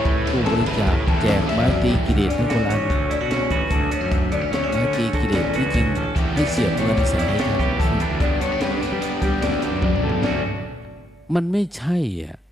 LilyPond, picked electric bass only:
\new Staff \with { instrumentName = "Picked electric bass" } { \clef bass \time 5/4 \key d \major \tempo 4 = 147 a,8. a,,8 g,,8. a,8 e,8. a,,16 r16 fis,8. a,,16 r16 | d,8 r16 d8 r16 a,,8 d,8. b,8. a,,16 r16 d,8 r16 fis,16~ | fis,8 d,16 r16 d,8 r16 d8 r16 d16 r16 a,,8. cis,8. a,,16 r16 | e,8 r16 e8 r16 b,,8 e,8. cis8. b,,16 r16 e,8 r16 d,16 |
g,8 g,16 r16 g,8 r16 g8 r16 g16 r16 d,8. fis,8. d,16 r16 | d,8 r1 r8 | }